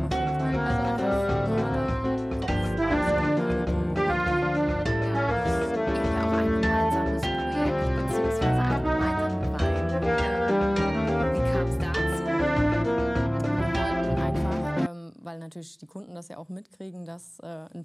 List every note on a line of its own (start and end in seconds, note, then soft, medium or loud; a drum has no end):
0.00 0.18 E4 medium
0.11 0.61 D2 medium
0.11 0.67 D3 soft
0.11 0.51 A3 soft
0.11 0.51 C4 medium
0.11 2.41 F#4 medium
0.11 0.51 F#4 medium
0.11 kick medium
0.11 cross-stick medium
0.11 closed hi-hat medium
0.27 cross-stick medium
0.27 closed hi-hat soft
0.39 0.56 C4 medium
0.39 closed hi-hat soft
0.53 0.96 A#3 loud
0.53 0.94 C4 medium
0.53 0.94 F#4 medium
0.53 kick medium
0.53 cross-stick medium
0.70 0.95 A1 medium
0.70 1.26 A2 soft
0.70 kick medium
0.70 closed hi-hat medium
0.85 cross-stick medium
0.85 closed hi-hat soft
0.98 1.46 G3 loud
0.98 1.16 A3 medium
0.98 1.17 C4 medium
0.98 1.17 F#4 medium
0.98 closed hi-hat medium
1.11 kick medium
1.11 cross-stick medium
1.11 closed hi-hat soft
1.28 1.80 A1 medium
1.28 1.85 D3 medium
1.28 1.54 A3 medium
1.28 1.54 C4 medium
1.28 1.54 F#4 medium
1.28 kick medium
1.28 cross-stick medium
1.28 closed hi-hat medium
1.46 1.61 A3 medium
1.46 closed hi-hat soft
1.57 1.86 A3 medium
1.57 1.75 A#3 medium
1.57 1.86 C4 medium
1.57 1.86 F#4 medium
1.57 cross-stick medium
1.57 closed hi-hat medium
1.72 2.14 C4 medium
1.72 kick medium
1.88 2.29 A1 medium
1.88 2.45 A2 medium
1.88 kick medium
1.88 cross-stick medium
1.88 closed hi-hat medium
2.04 2.44 A3 medium
2.04 2.44 C4 medium
2.04 2.44 F#4 medium
2.04 closed hi-hat soft
2.18 closed hi-hat soft
2.29 2.43 G#1 medium
2.29 kick medium
2.29 cross-stick medium
2.29 closed hi-hat soft
2.42 2.47 F#4 medium
2.48 2.99 G1 medium
2.48 3.04 G2 medium
2.48 2.76 F3 medium
2.48 2.76 A#3 medium
2.48 2.76 D4 medium
2.48 4.81 G4 medium
2.48 kick medium
2.48 cross-stick medium
2.48 closed hi-hat medium
2.64 cross-stick medium
2.77 2.93 E4 loud
2.77 closed hi-hat soft
2.90 3.31 F3 medium
2.90 3.32 A#3 medium
2.90 3.37 D4 loud
2.90 3.32 D4 medium
2.90 kick medium
2.90 cross-stick medium
2.90 closed hi-hat soft
3.07 3.33 D2 loud
3.07 3.64 D3 soft
3.07 kick medium
3.07 closed hi-hat medium
3.23 cross-stick medium
3.36 3.62 F3 medium
3.36 3.64 A#3 medium
3.36 3.62 A#3 medium
3.36 3.62 D4 medium
3.36 closed hi-hat soft
3.50 kick medium
3.50 cross-stick medium
3.67 4.17 D2 medium
3.67 4.23 G2 medium
3.67 3.92 F3 medium
3.67 3.92 A#3 medium
3.67 3.92 D4 medium
3.67 kick medium
3.67 cross-stick medium
3.67 closed hi-hat medium
3.96 4.36 F3 medium
3.96 4.36 A#3 medium
3.96 4.36 D4 medium
3.96 4.10 G4 loud
3.96 cross-stick medium
3.96 closed hi-hat medium
4.08 4.55 F4 medium
4.08 kick medium
4.26 4.68 D2 medium
4.26 4.83 D3 medium
4.26 kick medium
4.26 cross-stick medium
4.26 closed hi-hat medium
4.41 4.81 F3 medium
4.41 4.81 A#3 medium
4.41 4.81 D4 medium
4.54 4.82 D4 medium
4.54 closed hi-hat soft
4.66 4.81 G1 medium
4.66 kick medium
4.66 cross-stick medium
4.85 5.36 A1 medium
4.85 5.41 A2 medium
4.85 5.23 G3 medium
4.85 5.24 C#4 soft
4.85 5.24 E4 medium
4.85 6.62 A4 medium
4.85 kick medium
4.85 cross-stick medium
4.85 closed hi-hat medium
5.02 cross-stick medium
5.02 closed hi-hat soft
5.14 5.29 C#4 medium
5.14 closed hi-hat soft
5.28 5.75 A#3 medium
5.28 kick medium
5.28 cross-stick medium
5.45 5.70 E2 medium
5.45 6.01 E3 medium
5.45 5.84 G3 medium
5.45 5.84 C#4 soft
5.45 5.85 E4 medium
5.45 kick medium
5.45 closed hi-hat medium
5.62 cross-stick medium
5.62 closed hi-hat soft
5.74 6.89 A3 loud
5.74 closed hi-hat soft
5.87 6.28 G3 medium
5.87 6.28 C#4 medium
5.87 6.28 E4 medium
5.87 kick medium
5.87 cross-stick medium
5.87 closed hi-hat soft
6.04 6.54 E2 medium
6.04 6.60 A2 medium
6.04 kick medium
6.04 cross-stick medium
6.04 closed hi-hat medium
6.21 closed hi-hat soft
6.31 6.87 G3 medium
6.31 6.87 C#4 medium
6.31 6.87 E4 medium
6.31 cross-stick medium
6.31 closed hi-hat medium
6.46 kick medium
6.63 7.03 E2 medium
6.63 7.19 E3 medium
6.63 7.22 A4 medium
6.63 kick medium
6.63 cross-stick medium
6.63 closed hi-hat medium
6.79 closed hi-hat soft
6.91 7.17 G3 medium
6.91 7.17 C#4 medium
6.91 7.17 E4 medium
6.91 closed hi-hat medium
7.03 7.18 C#2 medium
7.03 kick medium
7.03 cross-stick medium
7.03 closed hi-hat soft
7.22 7.73 D2 medium
7.22 7.79 D3 medium
7.22 7.62 G3 soft
7.22 7.62 C4 soft
7.22 7.63 F4 medium
7.22 8.41 G4 medium
7.22 kick medium
7.22 cross-stick medium
7.22 closed hi-hat medium
7.38 cross-stick medium
7.52 7.68 D4 medium
7.52 closed hi-hat soft
7.65 8.06 G3 medium
7.65 8.06 C4 medium
7.65 8.12 C4 medium
7.65 8.06 F4 medium
7.65 kick medium
7.65 cross-stick medium
7.65 closed hi-hat soft
7.82 8.07 C2 medium
7.82 8.38 A2 soft
7.82 kick medium
7.82 closed hi-hat medium
7.98 cross-stick medium
8.09 8.28 G3 medium
8.09 8.52 A3 medium
8.09 8.28 C4 medium
8.09 8.28 F4 medium
8.09 closed hi-hat soft
8.24 kick medium
8.24 cross-stick medium
8.41 8.91 B1 medium
8.41 8.97 B2 medium
8.41 8.59 F#3 medium
8.41 8.59 A3 medium
8.41 8.59 D#4 medium
8.41 9.58 F#4 medium
8.41 kick medium
8.41 cross-stick medium
8.41 closed hi-hat medium
8.57 8.71 B3 medium
8.69 8.98 F#3 soft
8.69 8.98 A3 medium
8.69 8.76 C#4 medium
8.69 8.98 D#4 medium
8.69 cross-stick medium
8.69 closed hi-hat soft
8.83 9.26 D#4 medium
8.83 kick medium
9.00 9.56 F#2 medium
9.00 9.42 F#2 medium
9.00 kick medium
9.00 cross-stick medium
9.00 closed hi-hat medium
9.16 9.56 F#3 medium
9.16 9.56 A3 medium
9.16 9.56 D#4 medium
9.29 closed hi-hat soft
9.40 9.55 C#2 medium
9.40 kick medium
9.40 cross-stick medium
9.59 10.10 E2 medium
9.59 10.16 E3 medium
9.59 9.88 A#3 medium
9.59 9.88 D4 medium
9.59 10.18 E4 medium
9.59 9.88 G4 medium
9.59 kick medium
9.59 cross-stick medium
9.59 closed hi-hat medium
9.76 cross-stick medium
9.76 closed hi-hat soft
9.89 9.97 C4 medium
9.89 closed hi-hat soft
10.02 10.43 A#3 medium
10.02 10.50 A#3 loud
10.02 10.43 D4 medium
10.02 10.43 G4 medium
10.02 kick medium
10.02 cross-stick medium
10.18 10.44 E2 loud
10.18 10.75 E3 medium
10.18 10.80 G4 loud
10.18 kick medium
10.18 closed hi-hat medium
10.35 cross-stick medium
10.35 closed hi-hat soft
10.48 10.89 G3 medium
10.48 10.73 A#3 medium
10.48 10.73 D4 medium
10.48 10.74 G4 medium
10.48 closed hi-hat medium
10.61 kick medium
10.61 cross-stick medium
10.61 closed hi-hat soft
10.76 11.29 D#2 medium
10.76 11.35 D#3 medium
10.76 11.03 A3 medium
10.76 11.03 C#4 medium
10.76 11.04 G4 medium
10.76 11.99 A#4 loud
10.76 kick medium
10.76 cross-stick medium
10.76 closed hi-hat medium
10.94 11.08 A3 loud
10.94 closed hi-hat soft
11.06 11.36 A3 medium
11.06 11.22 A#3 medium
11.06 11.36 C#4 medium
11.06 11.36 G4 medium
11.06 cross-stick medium
11.06 closed hi-hat medium
11.20 11.62 C4 medium
11.20 kick medium
11.37 11.78 A#1 medium
11.37 11.94 A#2 medium
11.37 kick medium
11.37 cross-stick medium
11.37 closed hi-hat medium
11.54 11.93 C#4 medium
11.54 11.93 G4 medium
11.54 closed hi-hat soft
11.67 closed hi-hat soft
11.78 11.92 D#2 medium
11.78 kick medium
11.78 cross-stick medium
11.78 closed hi-hat soft
11.94 12.47 D2 medium
11.94 12.53 D3 soft
11.94 12.37 F3 soft
11.94 13.74 A4 loud
11.94 kick medium
11.94 cross-stick medium
11.94 closed hi-hat medium
11.98 12.37 C4 medium
11.98 12.37 E4 medium
12.13 cross-stick medium
12.25 12.40 E4 medium
12.25 closed hi-hat soft
12.39 12.65 F3 medium
12.39 12.65 C4 medium
12.39 12.82 D4 loud
12.39 12.65 E4 medium
12.39 kick medium
12.39 cross-stick medium
12.39 closed hi-hat soft
12.56 12.81 A1 loud
12.56 13.12 A2 medium
12.56 kick medium
12.56 closed hi-hat medium
12.72 13.11 F3 medium
12.72 13.11 C4 medium
12.72 13.11 E4 medium
12.72 cross-stick medium
12.84 13.26 A#3 loud
12.84 closed hi-hat soft
12.98 kick medium
12.98 cross-stick medium
13.15 13.66 A1 loud
13.15 13.72 D3 medium
13.15 13.55 F3 medium
13.15 13.55 C4 medium
13.15 13.55 E4 medium
13.15 kick medium
13.15 cross-stick medium
13.15 closed hi-hat medium
13.31 13.37 C4 medium
13.44 13.59 D4 medium
13.44 cross-stick medium
13.44 closed hi-hat soft
13.57 13.83 F3 medium
13.57 13.83 C4 medium
13.57 14.00 E4 medium
13.57 13.84 E4 medium
13.57 kick medium
13.74 14.15 A1 medium
13.74 14.31 A2 medium
13.74 14.87 G4 medium
13.74 kick medium
13.74 cross-stick medium
13.74 closed hi-hat medium
13.90 14.15 F3 medium
13.90 14.15 C4 medium
13.90 14.15 E4 medium
14.03 closed hi-hat soft
14.15 14.29 D2 medium
14.15 14.28 F3 medium
14.15 14.28 C4 medium
14.15 14.28 E4 medium
14.15 kick medium
14.15 cross-stick medium
14.34 14.84 D2 medium
14.34 14.87 D3 medium
14.34 14.62 F3 medium
14.34 14.62 C4 medium
14.34 14.62 E4 medium
14.34 kick medium
14.34 snare soft
14.50 snare soft
14.63 14.78 D4 medium
14.76 14.87 F3 medium
14.76 14.87 C4 medium
14.76 14.87 E4 medium
14.76 snare soft